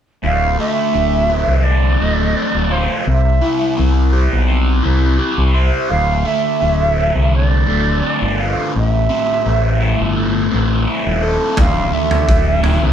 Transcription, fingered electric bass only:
0, 0, Header, 1, 2, 480
1, 0, Start_track
1, 0, Key_signature, -1, "minor"
1, 0, Tempo, 708299
1, 161, Time_signature, 4, 2, 24, 8
1, 8756, End_track
2, 0, Start_track
2, 0, Title_t, "Fingered electric bass"
2, 0, Program_c, 0, 33
2, 162, Note_on_c, 0, 26, 90
2, 378, Note_off_c, 0, 26, 0
2, 644, Note_on_c, 0, 26, 78
2, 967, Note_off_c, 0, 26, 0
2, 999, Note_on_c, 0, 36, 72
2, 1324, Note_off_c, 0, 36, 0
2, 1362, Note_on_c, 0, 26, 80
2, 1578, Note_off_c, 0, 26, 0
2, 1725, Note_on_c, 0, 26, 82
2, 1939, Note_off_c, 0, 26, 0
2, 2083, Note_on_c, 0, 36, 87
2, 2298, Note_off_c, 0, 36, 0
2, 2570, Note_on_c, 0, 36, 85
2, 2890, Note_off_c, 0, 36, 0
2, 2933, Note_on_c, 0, 35, 73
2, 3252, Note_off_c, 0, 35, 0
2, 3290, Note_on_c, 0, 36, 81
2, 3502, Note_off_c, 0, 36, 0
2, 3645, Note_on_c, 0, 36, 82
2, 3859, Note_off_c, 0, 36, 0
2, 4006, Note_on_c, 0, 26, 86
2, 4220, Note_off_c, 0, 26, 0
2, 4488, Note_on_c, 0, 26, 78
2, 4809, Note_off_c, 0, 26, 0
2, 4847, Note_on_c, 0, 36, 76
2, 5168, Note_off_c, 0, 36, 0
2, 5209, Note_on_c, 0, 26, 79
2, 5421, Note_off_c, 0, 26, 0
2, 5571, Note_on_c, 0, 31, 84
2, 5783, Note_off_c, 0, 31, 0
2, 5937, Note_on_c, 0, 33, 90
2, 6146, Note_off_c, 0, 33, 0
2, 6413, Note_on_c, 0, 33, 79
2, 6732, Note_off_c, 0, 33, 0
2, 6781, Note_on_c, 0, 31, 73
2, 7096, Note_off_c, 0, 31, 0
2, 7143, Note_on_c, 0, 33, 78
2, 7349, Note_off_c, 0, 33, 0
2, 7499, Note_on_c, 0, 27, 86
2, 7707, Note_off_c, 0, 27, 0
2, 7850, Note_on_c, 0, 26, 82
2, 8062, Note_off_c, 0, 26, 0
2, 8328, Note_on_c, 0, 26, 83
2, 8649, Note_off_c, 0, 26, 0
2, 8690, Note_on_c, 0, 36, 76
2, 8756, Note_off_c, 0, 36, 0
2, 8756, End_track
0, 0, End_of_file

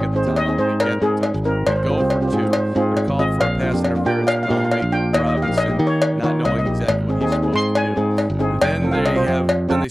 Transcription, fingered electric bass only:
0, 0, Header, 1, 2, 480
1, 0, Start_track
1, 0, Key_signature, -4, "major"
1, 0, Tempo, 434153
1, 1851, Time_signature, 4, 2, 24, 8
1, 10885, End_track
2, 0, Start_track
2, 0, Title_t, "Fingered electric bass"
2, 0, Program_c, 0, 33
2, 0, Note_on_c, 0, 32, 91
2, 256, Note_off_c, 0, 32, 0
2, 290, Note_on_c, 0, 39, 73
2, 612, Note_off_c, 0, 39, 0
2, 644, Note_on_c, 0, 44, 82
2, 1077, Note_off_c, 0, 44, 0
2, 1123, Note_on_c, 0, 44, 83
2, 1451, Note_off_c, 0, 44, 0
2, 1484, Note_on_c, 0, 32, 82
2, 1809, Note_off_c, 0, 32, 0
2, 1844, Note_on_c, 0, 32, 94
2, 2172, Note_off_c, 0, 32, 0
2, 2217, Note_on_c, 0, 36, 77
2, 2536, Note_off_c, 0, 36, 0
2, 2573, Note_on_c, 0, 44, 80
2, 3003, Note_off_c, 0, 44, 0
2, 3049, Note_on_c, 0, 44, 89
2, 3376, Note_off_c, 0, 44, 0
2, 3403, Note_on_c, 0, 32, 89
2, 3729, Note_off_c, 0, 32, 0
2, 3774, Note_on_c, 0, 34, 96
2, 4098, Note_off_c, 0, 34, 0
2, 4131, Note_on_c, 0, 41, 75
2, 4454, Note_off_c, 0, 41, 0
2, 4487, Note_on_c, 0, 46, 84
2, 4921, Note_off_c, 0, 46, 0
2, 4979, Note_on_c, 0, 46, 90
2, 5301, Note_off_c, 0, 46, 0
2, 5331, Note_on_c, 0, 34, 88
2, 5654, Note_off_c, 0, 34, 0
2, 5683, Note_on_c, 0, 39, 98
2, 6012, Note_off_c, 0, 39, 0
2, 6056, Note_on_c, 0, 34, 79
2, 6377, Note_off_c, 0, 34, 0
2, 6404, Note_on_c, 0, 51, 88
2, 6839, Note_off_c, 0, 51, 0
2, 6895, Note_on_c, 0, 51, 90
2, 7110, Note_off_c, 0, 51, 0
2, 7129, Note_on_c, 0, 36, 92
2, 7347, Note_off_c, 0, 36, 0
2, 7373, Note_on_c, 0, 34, 78
2, 7589, Note_off_c, 0, 34, 0
2, 7609, Note_on_c, 0, 32, 93
2, 7935, Note_off_c, 0, 32, 0
2, 7969, Note_on_c, 0, 39, 77
2, 8293, Note_off_c, 0, 39, 0
2, 8329, Note_on_c, 0, 44, 82
2, 8761, Note_off_c, 0, 44, 0
2, 8813, Note_on_c, 0, 44, 82
2, 9137, Note_off_c, 0, 44, 0
2, 9174, Note_on_c, 0, 31, 89
2, 9495, Note_off_c, 0, 31, 0
2, 9530, Note_on_c, 0, 29, 99
2, 9855, Note_off_c, 0, 29, 0
2, 9892, Note_on_c, 0, 36, 76
2, 10214, Note_off_c, 0, 36, 0
2, 10257, Note_on_c, 0, 41, 84
2, 10684, Note_off_c, 0, 41, 0
2, 10729, Note_on_c, 0, 41, 93
2, 10885, Note_off_c, 0, 41, 0
2, 10885, End_track
0, 0, End_of_file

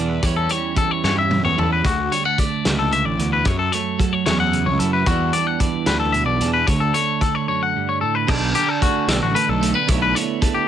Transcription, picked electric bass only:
0, 0, Header, 1, 2, 480
1, 0, Start_track
1, 0, Key_signature, 2, "major"
1, 0, Tempo, 536193
1, 210, Time_signature, 6, 3, 24, 8
1, 9560, End_track
2, 0, Start_track
2, 0, Title_t, "Picked electric bass"
2, 0, Program_c, 0, 34
2, 0, Note_on_c, 0, 40, 75
2, 173, Note_off_c, 0, 40, 0
2, 205, Note_on_c, 0, 40, 89
2, 416, Note_off_c, 0, 40, 0
2, 929, Note_on_c, 0, 43, 86
2, 1280, Note_off_c, 0, 43, 0
2, 1280, Note_on_c, 0, 40, 78
2, 1389, Note_off_c, 0, 40, 0
2, 1415, Note_on_c, 0, 40, 78
2, 1621, Note_off_c, 0, 40, 0
2, 1651, Note_on_c, 0, 38, 99
2, 1859, Note_off_c, 0, 38, 0
2, 2379, Note_on_c, 0, 37, 83
2, 2729, Note_off_c, 0, 37, 0
2, 2729, Note_on_c, 0, 33, 80
2, 2834, Note_off_c, 0, 33, 0
2, 2857, Note_on_c, 0, 38, 77
2, 3063, Note_off_c, 0, 38, 0
2, 3097, Note_on_c, 0, 42, 91
2, 3303, Note_off_c, 0, 42, 0
2, 3823, Note_on_c, 0, 40, 89
2, 4173, Note_on_c, 0, 37, 86
2, 4186, Note_off_c, 0, 40, 0
2, 4277, Note_off_c, 0, 37, 0
2, 4301, Note_on_c, 0, 42, 77
2, 4506, Note_off_c, 0, 42, 0
2, 4535, Note_on_c, 0, 40, 88
2, 4742, Note_off_c, 0, 40, 0
2, 5254, Note_on_c, 0, 38, 90
2, 5612, Note_off_c, 0, 38, 0
2, 5612, Note_on_c, 0, 35, 76
2, 5716, Note_off_c, 0, 35, 0
2, 5731, Note_on_c, 0, 40, 78
2, 5940, Note_off_c, 0, 40, 0
2, 5977, Note_on_c, 0, 38, 88
2, 6183, Note_off_c, 0, 38, 0
2, 7418, Note_on_c, 0, 35, 101
2, 7623, Note_off_c, 0, 35, 0
2, 8126, Note_on_c, 0, 35, 90
2, 8232, Note_off_c, 0, 35, 0
2, 8260, Note_on_c, 0, 33, 92
2, 8360, Note_off_c, 0, 33, 0
2, 8493, Note_on_c, 0, 35, 93
2, 8699, Note_off_c, 0, 35, 0
2, 8856, Note_on_c, 0, 35, 96
2, 9061, Note_off_c, 0, 35, 0
2, 9560, End_track
0, 0, End_of_file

